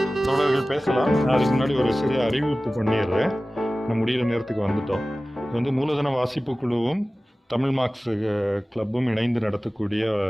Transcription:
Already playing: G1 G2
0.15 G4
0.86 G3 B3 D4 F#4 G4
1.06 D2 D3 A3 C4 D4 G4 A4
1.32 A3 C4 D4 G4 A4
1.77 A3 C4 D4 F#4 A4
1.84 G4
2.42 A4
2.66 D5
2.86 A1 A2 A3 C#4 E4 G4 A4
3.11 A3 C#4 E4 G4 A4
3.56 A3 C#4 E4 G4 A4
4.22 C#5
4.48 E5
4.68 D2 D3 A3 C4 D4 F#4 A4
4.92 A3 C4 D4 F#4 C5
5.36 A3 C4 D4 F4 A4
5.42 F#4
5.82 A5
6.01 F#5
6.27 D5
6.46 G1 G2 G3 B3 D4 F#4 G4
6.71 G3 B3 D4 F#4 A4
7.16 G3 B3 D4 F#4 G4

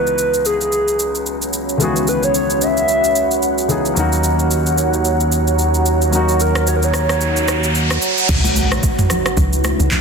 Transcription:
Already playing: C#2 E3 G#3 B3 C#4 D#4 F#4 B4 C#5 F#5 B5
0.07 shaker
0.18 shaker
0.34 shaker
0.45 G#4, shaker
0.61 G#4, shaker
0.72 shaker
0.88 shaker
0.99 shaker
1.15 shaker
1.26 shaker
1.42 shaker
1.53 shaker
1.69 shaker
1.78 C#2 E3 G#3 B3 F#4, shaker
1.82 D#3 G#4
1.96 shaker
2.07 B4, shaker
2.23 C#5, shaker
2.35 shaker
2.50 shaker
2.61 E5, shaker
2.77 shaker
2.88 shaker
3.04 shaker
3.16 shaker
3.31 shaker
3.42 shaker
3.58 shaker
3.68 C#2 E3 G#3 B3 D#4 G#4, shaker
3.85 shaker
3.94 D#2 F#3 A#3 C#4 C#5 A#5, shaker
3.98 D#4 F#4
4.12 shaker
4.24 shaker
4.39 shaker
4.51 shaker
4.66 shaker
4.78 shaker
4.93 shaker
5.05 shaker
5.20 shaker
5.32 shaker
5.47 shaker
5.59 shaker
5.74 shaker
5.86 shaker
6.02 shaker
6.10 F#3 A#3 C#4 F#4, riser, shaker
6.15 D#4 F#4
6.29 shaker
6.40 A#4, shaker
6.55 cross-stick, shaker
6.67 C#5, shaker
6.76 A#4
6.83 C#5, shaker
6.94 cross-stick, shaker
7.09 cross-stick, shaker
7.21 shaker
7.37 shaker
7.48 cross-stick, shaker
7.64 shaker
7.75 shaker
7.91 cross-stick, shaker
8.02 shaker
8.18 shaker
8.29 C#2 C#3 C#4 D#4 E4 F#4 B4, kick, crash, impact, shaker
8.44 high conga, shaker
8.55 high conga, shaker
8.72 B1, cross-stick, high conga, shaker
8.83 kick, shaker
8.99 mid tom, high conga, shaker
9.10 cross-stick, low conga, shaker
9.26 cross-stick, shaker
9.37 C#2, kick, low conga, shaker
9.53 shaker
9.64 cross-stick, high conga, shaker
9.80 C#2, high conga, shaker
9.91 kick, clap, low conga, shaker

